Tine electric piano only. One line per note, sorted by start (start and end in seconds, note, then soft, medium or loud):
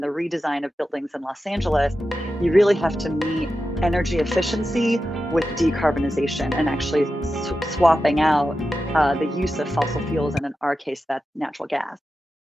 1.55 1.68 G#3 medium
1.55 1.69 C4 medium
1.55 1.69 F4 medium
1.55 1.70 A#4 medium
1.98 2.23 G#3 medium
1.98 2.23 C4 medium
1.98 2.24 F4 medium
1.98 2.24 A#4 medium
2.25 2.50 G#3 medium
2.25 2.50 C4 medium
2.25 2.51 F4 medium
2.25 2.51 A#4 medium
2.53 2.90 G#3 medium
2.53 2.91 C4 medium
2.53 2.91 F4 medium
2.53 2.92 A#4 medium
2.93 3.13 G#3 medium
2.93 3.13 C4 medium
2.93 3.14 F4 medium
2.93 3.14 A#4 medium
3.36 3.73 G#3 medium
3.36 3.74 C4 medium
3.36 3.74 F4 medium
3.36 3.75 A#4 medium
3.75 3.88 G#3 medium
3.75 3.89 C4 medium
3.75 3.90 F4 medium
3.75 3.90 A#4 medium
4.18 4.43 G#3 medium
4.18 4.43 C4 medium
4.18 4.44 F4 medium
4.18 4.44 A#4 medium
4.45 4.70 G#3 medium
4.45 4.71 C4 medium
4.45 4.71 F4 medium
4.45 4.72 A#4 medium
4.73 5.11 G#3 medium
4.73 5.11 C4 medium
4.73 5.12 F4 medium
4.73 5.12 A#4 medium
5.13 5.33 G#3 medium
5.13 5.33 C4 medium
5.13 5.34 F4 medium
5.13 5.34 A#4 medium
5.55 5.93 G#3 medium
5.55 5.94 C4 medium
5.55 5.94 F4 medium
5.55 5.95 A#4 medium
5.96 6.09 F#3 medium
5.96 6.09 C#4 medium
5.96 6.10 F4 medium
5.96 6.10 G#4 medium
6.39 6.63 F#3 medium
6.39 6.63 C#4 medium
6.39 6.64 F4 medium
6.39 6.64 G#4 medium
6.66 6.90 F#3 medium
6.66 6.91 C#4 medium
6.66 6.92 F4 medium
6.66 6.92 G#4 medium
6.93 7.31 F#3 medium
6.93 7.31 C#4 medium
6.93 7.32 F4 medium
6.93 7.32 G#4 medium
7.33 7.53 F#3 medium
7.33 7.53 C#4 medium
7.33 7.54 F4 medium
7.33 7.54 G#4 medium
7.75 8.13 F#3 medium
7.75 8.14 C#4 medium
7.75 8.14 F4 medium
7.75 8.15 G#4 medium
8.15 8.29 F#3 medium
8.15 8.29 C#4 medium
8.15 8.30 F4 medium
8.15 8.30 G#4 medium
8.58 8.83 F#3 medium
8.58 8.84 C#4 medium
8.58 8.84 F4 medium
8.58 8.85 G#4 medium
8.87 9.11 F#3 medium
8.87 9.11 C#4 medium
8.87 9.12 F4 medium
8.87 9.12 G#4 medium
9.13 9.51 F#3 medium
9.13 9.51 C#4 medium
9.13 9.52 F4 medium
9.13 9.52 G#4 medium
9.53 9.73 F#3 medium
9.53 9.73 C#4 medium
9.53 9.74 F4 medium
9.53 9.74 G#4 medium
9.96 10.34 F#3 medium
9.96 10.34 C#4 medium
9.96 10.35 F4 medium
9.96 10.35 G#4 medium
10.35 10.40 G#3 medium
10.35 10.40 C4 medium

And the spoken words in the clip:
the redesign of buildings in Los Angeles, you really have to meet energy efficiency with decarbonization and actually sw- swapping out uh, the use of fossil fuels, and in our case, that's natural gas.